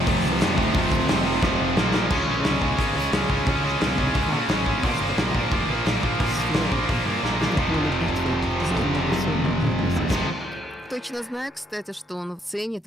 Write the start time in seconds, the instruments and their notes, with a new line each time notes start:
Already playing: distorted electric guitar F2 C3 F3
0.06 picked electric bass F1, distorted electric guitar F2 C3 F3, kick, open hi-hat
0.26 picked electric bass C2
0.41 distorted electric guitar F2 C3 F3, picked electric bass F2, snare, open hi-hat
0.57 picked electric bass D2, distorted electric guitar F2 C3 F3, kick
0.74 picked electric bass F1, distorted electric guitar F2 C3 F3, kick, open hi-hat
0.91 picked electric bass D2, kick
1.08 picked electric bass F1, distorted electric guitar F2 C3 F3, snare, open hi-hat
1.26 distorted electric guitar F2 C3 F3
1.42 picked electric bass F1, distorted electric guitar F2 C3 F3, kick, snare
1.60 picked electric bass F1
1.76 picked electric bass A#1, distorted electric guitar A#2 F3 A#3, snare
1.93 picked electric bass A#1, distorted electric guitar A#2 F3 A#3, snare
2.10 picked electric bass C#2, distorted electric guitar C#3 G#3 C#4, kick, crash
2.27 picked electric bass A#1, distorted electric guitar C#3 G#3 C#4
2.44 picked electric bass C#2, distorted electric guitar C#3 G#3 C#4, snare, open hi-hat
2.61 picked electric bass C#2, distorted electric guitar C#3 G#3 C#4, kick
2.78 picked electric bass G#1, distorted electric guitar C#3 G#3 C#4, kick, open hi-hat
2.95 picked electric bass C#2, distorted electric guitar C#3 G#3 C#4
3.12 picked electric bass C#2, distorted electric guitar C#3 G#3 C#4, snare, open hi-hat
3.29 picked electric bass C#2, distorted electric guitar C#3 G#3 C#4, kick
3.46 picked electric bass C#2, distorted electric guitar C#3 G#3 C#4, kick, open hi-hat
3.64 picked electric bass C#2, distorted electric guitar C#3 G#3 C#4
3.81 picked electric bass C#2, distorted electric guitar C#3 G#3 C#4, snare, open hi-hat
3.98 picked electric bass C#2, distorted electric guitar C#3 G#3 C#4, kick
4.15 picked electric bass C#2, distorted electric guitar C#3 G#3 C#4, kick, open hi-hat
4.32 picked electric bass A#2, distorted electric guitar C#3 G#3 C#4
4.48 picked electric bass A1, distorted electric guitar C#3 G#3, snare, open hi-hat
4.52 distorted electric guitar C#4
4.66 distorted electric guitar C#3 G#3 C#4, kick
4.83 picked electric bass A#1, distorted electric guitar A#2 F3 A#3, kick, open hi-hat
5.00 picked electric bass G1, distorted electric guitar A#2 F3 A#3
5.17 picked electric bass A#1, distorted electric guitar A#2 F3 A#3, snare, open hi-hat
5.35 picked electric bass A#1, distorted electric guitar A#2 F3 A#3, kick
5.51 picked electric bass F1, distorted electric guitar A#2 F3 A#3, kick, open hi-hat
5.69 picked electric bass A#1, distorted electric guitar A#2 F3 A#3
5.86 picked electric bass A#1, distorted electric guitar A#2 F3 A#3, snare, open hi-hat
6.03 picked electric bass A#1, distorted electric guitar A#2 F3 A#3, kick
6.19 picked electric bass A#1, distorted electric guitar A#2 F3 A#3, kick, open hi-hat
6.37 picked electric bass A#1, distorted electric guitar A#2 F3 A#3
6.54 picked electric bass A#1, distorted electric guitar A#2 F3 A#3, snare, open hi-hat
6.72 picked electric bass A#1, distorted electric guitar A#2 F3 A#3, kick
6.89 picked electric bass A#1, distorted electric guitar A#2 F3 A#3, kick, open hi-hat
7.05 picked electric bass G2, distorted electric guitar A#2 F3 A#3
7.23 picked electric bass A#1, distorted electric guitar A#2 F3 A#3, snare
7.41 distorted electric guitar A#2 F3 A#3, snare
7.57 picked electric bass F1, distorted electric guitar F2 C3, kick, crash
7.62 distorted electric guitar F3
7.74 kick, crash
7.92 crash
8.08 kick, crash
8.26 crash
8.43 kick, crash
8.60 crash
8.77 kick, crash
8.94 crash
9.12 snare
9.28 high tom
9.45 high tom
9.62 mid tom
9.79 mid tom
9.96 floor tom
10.10 picked electric bass F1, distorted electric guitar F2 C3, kick, snare, crash
10.14 distorted electric guitar F3